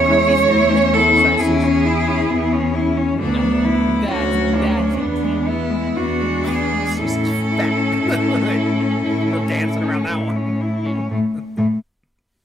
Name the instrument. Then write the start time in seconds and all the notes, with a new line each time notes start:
cello
Already playing: E2 C#5
0.07 G#3 E4
0.28 C#4
0.50 E2 A3 E4
0.72 C#4
0.94 B3 E4 A4
1.17 C#4
1.39 E2 C#4 E4 G#4
1.63 C#4
1.85 E4
2.08 C#4
2.30 E2 B3 E4
2.52 C#4
2.73 C#4 E4
2.97 C#4
3.20 D2 D3 B3 D4
3.42 F#3
3.65 D3 E4
3.87 F#3
4.08 D2 D3 C#4 F#4
4.32 F#3
4.54 D3 D4
4.78 F#3
5.00 E2 B3 D4
5.23 G#3
5.47 B3 E4
5.70 G#3
5.96 E2 B3 D4 F#4
6.21 G#3
6.46 B3 G#4
6.73 G#3
7.00 A2 C#4 E4 A4
7.26 C#4
7.51 E4
7.77 C#4
8.03 A2 E4
8.28 C#4
8.54 E4
8.79 C#4
9.05 A2 E4
9.32 C#4
9.58 E4
9.84 C#4
10.10 A2 E4
10.36 C#4
10.61 E4
10.86 C#4
11.10 A2 A3
11.58 A2 A3